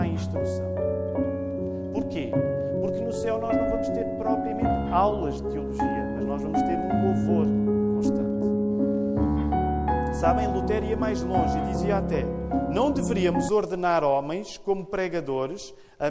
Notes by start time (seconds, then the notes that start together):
Already playing: F#2
0.36 F#3 C#5
0.77 A4 D5
1.15 C#4 C#5
1.58 F#3
1.97 C#4
2.33 C#3 C#5
2.74 F#3
3.13 A4
3.50 C#4 E5
3.89 F#3
4.26 C#4 F#5
4.62 C#2 F5
5.06 G#3
5.44 G#4
5.79 C#4 G#5
6.18 G#3
6.54 C#4 F#5
6.90 G#2 F5
7.28 G#3
7.67 G#4
8.05 C#4
8.42 G#3
8.79 C#4
9.17 D2
9.52 F#3 F#5
9.88 B4 G#5
10.24 B3 F#5
10.63 F#3
10.99 B3
11.34 C#2 F#5
11.75 F3
12.14 B4
12.51 C#4 F5
12.95 F3
13.35 C#4 G#5